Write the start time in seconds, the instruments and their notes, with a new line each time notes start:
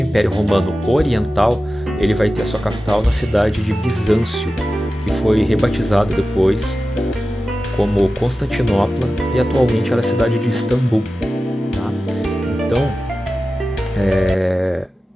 Already playing: tonewheel organ E2 E4
0.14 snare
0.31 tonewheel organ D4, snare
0.47 hollow-body jazz guitar E3 B3 D4 G#4, tonewheel organ E4, closed hi-hat
0.82 tonewheel organ F#4, open hi-hat
0.99 tonewheel organ D2, kick, open hi-hat
1.51 closed hi-hat
1.86 hollow-body jazz guitar D3 A3 C4 F#4
2.02 tonewheel organ A1, kick, open hi-hat
2.36 hollow-body jazz guitar D3 A3 C4 F#4, snare
2.53 snare
2.70 snare
2.87 snare
3.04 tonewheel organ D2, kick, crash
3.55 tonewheel organ F2, kick, hi-hat pedal, ride
3.71 hollow-body jazz guitar A4
3.84 hollow-body jazz guitar G4
3.89 ride
3.96 hollow-body jazz guitar F#4
4.07 tonewheel organ E2, hollow-body jazz guitar F4, kick, ride
4.22 hollow-body jazz guitar F#4
4.34 hollow-body jazz guitar G4
4.47 hollow-body jazz guitar A4
4.57 tonewheel organ D2 B3 D4 F4 A4, hollow-body jazz guitar B4, kick, hi-hat pedal, ride
4.73 hollow-body jazz guitar G4
4.91 ride
5.08 tonewheel organ C2 A#3 D4 E4 G4, kick, ride
5.59 tonewheel organ G1, kick, hi-hat pedal, ride
6.11 tonewheel organ A#1, hollow-body jazz guitar A#3 A#4, kick, ride
6.62 tonewheel organ C2, hollow-body jazz guitar C4 C5, kick, hi-hat pedal, ride
6.96 tonewheel organ B3 D4 F4 G4, ride
7.13 tonewheel organ G1, hollow-body jazz guitar A#3 A#4, kick, ride
7.48 hollow-body jazz guitar B3 B4
7.64 tonewheel organ A1, kick, hi-hat pedal, ride
7.99 ride
8.15 tonewheel organ B1, kick, ride
8.50 tonewheel organ D4 F4, snare
8.67 tonewheel organ E2, hollow-body jazz guitar A#3 A#4, kick, hi-hat pedal, ride
9.01 ride
9.16 tonewheel organ D2 B3 D4 F4 A4, hollow-body jazz guitar B4, kick, ride
9.21 hollow-body jazz guitar B3
9.53 snare
9.68 tonewheel organ G2, hollow-body jazz guitar A#3 A#4, kick, hi-hat pedal, ride
10.02 tonewheel organ B3 D4 F4 B4, hollow-body jazz guitar B3 B4, ride
10.20 tonewheel organ A2, kick, ride
10.55 snare
10.70 tonewheel organ B2, kick, hi-hat pedal, ride
10.88 tonewheel organ G2
11.04 tonewheel organ F2, ride
11.21 tonewheel organ C3 A#3 D4 E4 G4, kick, ride
11.73 tonewheel organ G2, kick, hi-hat pedal, ride
12.07 tonewheel organ A#3 D4 E4 A4, ride
12.24 tonewheel organ E2, hollow-body jazz guitar G4, kick, ride
12.43 hollow-body jazz guitar A#4
12.59 hollow-body jazz guitar D5
12.75 tonewheel organ D2, hollow-body jazz guitar G5, kick, hi-hat pedal, ride
12.92 tonewheel organ C2
13.08 tonewheel organ A#1, hollow-body jazz guitar F5
13.26 tonewheel organ C2, hollow-body jazz guitar E5, kick, ride
13.60 hollow-body jazz guitar G4
13.77 tonewheel organ A1, hollow-body jazz guitar A#4, kick, hi-hat pedal, ride
14.11 hollow-body jazz guitar D5, ride
14.28 tonewheel organ A#1, hollow-body jazz guitar E5, kick, ride